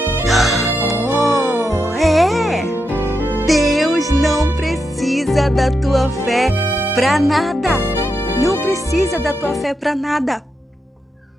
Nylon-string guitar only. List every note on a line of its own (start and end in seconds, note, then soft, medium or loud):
0.00 0.24 A#3 soft
0.00 0.23 C#4 soft
0.00 0.23 F4 soft
0.00 0.23 A#4 soft
0.23 0.51 A#3 medium
0.23 0.51 C#4 medium
0.23 0.52 F4 medium
0.23 0.51 A#4 medium
0.51 0.82 A#2 medium
0.51 0.82 D3 medium
0.51 0.82 F3 medium
0.51 0.82 A#3 medium
0.51 0.82 D4 medium
0.51 0.81 A#4 medium
0.82 1.10 F3 soft
0.82 1.11 A#3 soft
0.82 1.11 D4 soft
0.82 1.12 A#4 soft
1.11 1.42 F3 medium
1.11 1.41 A#3 medium
1.11 1.40 D4 medium
1.11 1.40 A#4 medium
1.41 2.30 F3 soft
1.41 2.30 A#3 soft
1.41 2.31 D4 soft
1.41 2.30 A#4 soft
2.30 2.61 F3 medium
2.30 2.60 A#3 medium
2.30 2.60 D4 medium
2.30 2.60 A#4 medium
2.61 2.87 F3 soft
2.61 2.89 A#3 soft
2.61 2.88 D4 soft
2.61 2.89 A#4 soft
2.88 3.20 G2 medium
2.88 3.20 D3 medium
2.88 3.20 F3 medium
2.88 3.19 B3 medium
2.88 3.19 D4 medium
2.88 3.18 B4 medium
3.19 3.47 F3 soft
3.19 3.47 B3 soft
3.19 3.48 D4 medium
3.19 3.49 B4 medium
3.48 3.80 F3 medium
3.48 3.80 B3 medium
3.48 3.79 D4 medium
3.48 3.79 B4 medium
3.80 4.66 F3 soft
3.80 4.67 B3 soft
3.80 4.68 D4 soft
3.80 4.68 B4 soft
4.68 4.99 F3 medium
4.68 4.98 B3 medium
4.68 4.99 D4 medium
4.68 4.97 B4 medium
4.98 5.26 F3 soft
4.98 5.27 B3 medium
4.98 5.25 D4 soft
4.98 5.27 B4 medium
5.26 5.58 C3 medium
5.26 5.57 D#3 medium
5.26 5.56 G3 medium
5.26 5.55 C4 medium
5.26 5.56 D4 medium
5.26 5.54 G4 medium
5.55 5.83 G3 medium
5.55 5.84 C4 medium
5.55 5.85 D4 medium
5.55 5.85 G4 medium
5.85 6.16 G3 medium
5.85 6.16 C4 medium
5.85 6.17 D4 medium
5.85 6.15 G4 medium
6.16 7.05 G3 soft
6.16 7.05 C4 soft
6.16 7.06 G4 medium
7.06 7.36 G3 medium
7.06 7.36 C4 medium
7.06 7.35 D4 medium
7.06 7.35 G4 medium
7.37 7.65 G3 soft
7.37 7.65 C4 medium
7.37 7.64 D4 medium
7.37 7.65 G4 medium
7.65 7.96 G2 medium
7.65 7.96 D3 medium
7.65 7.96 F3 medium
7.65 7.96 A#3 medium
7.65 7.96 D4 medium
7.65 7.96 G4 medium
7.97 8.24 F3 soft
7.97 8.25 A#3 soft
7.97 8.25 D4 soft
7.97 8.25 G4 soft
8.25 8.55 F3 medium
8.25 8.55 A#3 medium
8.25 8.55 D4 medium
8.25 8.54 G4 medium
8.56 9.42 F3 soft
8.56 9.42 A#3 soft
8.56 9.43 D4 soft
8.56 9.45 G4 soft
9.43 9.64 F3 medium
9.43 9.64 A#3 medium
9.43 9.64 D4 medium
9.43 9.64 G4 medium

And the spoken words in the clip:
Oh, é! Deus não precisa da tua fé para nada. Não precisa da tua fé para nada.